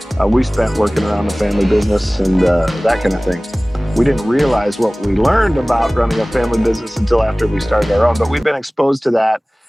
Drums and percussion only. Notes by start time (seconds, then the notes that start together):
0.01 shaker
0.11 kick, closed hi-hat
0.54 closed hi-hat
0.75 closed hi-hat, shaker
0.87 shaker
0.96 snare, closed hi-hat
1.30 closed hi-hat, shaker
1.39 closed hi-hat
1.51 closed hi-hat
1.61 closed hi-hat
1.82 kick, closed hi-hat, crash
2.04 kick
2.25 closed hi-hat
2.46 kick, closed hi-hat
2.68 snare, closed hi-hat
2.89 shaker
3.01 closed hi-hat
3.11 closed hi-hat
3.22 closed hi-hat
3.32 closed hi-hat
3.44 shaker
3.54 kick, closed hi-hat
3.96 closed hi-hat
4.18 closed hi-hat, shaker
4.39 snare, closed hi-hat
4.72 closed hi-hat, shaker
4.82 closed hi-hat
4.94 closed hi-hat
5.04 kick, closed hi-hat
5.25 kick, closed hi-hat
5.46 kick
5.68 closed hi-hat
5.89 kick, closed hi-hat
6.11 snare, closed hi-hat
6.32 shaker
6.44 closed hi-hat
6.54 closed hi-hat
6.65 closed hi-hat
6.75 closed hi-hat
6.87 shaker
6.96 kick, closed hi-hat
7.39 closed hi-hat
7.61 closed hi-hat, shaker
7.82 snare, closed hi-hat
8.15 closed hi-hat, shaker
8.25 closed hi-hat
8.37 closed hi-hat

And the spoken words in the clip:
uh, we spent working around the family business and that kind of thing. We didn't realize what we learned about running a family business until after we started our own, but we'd been exposed to that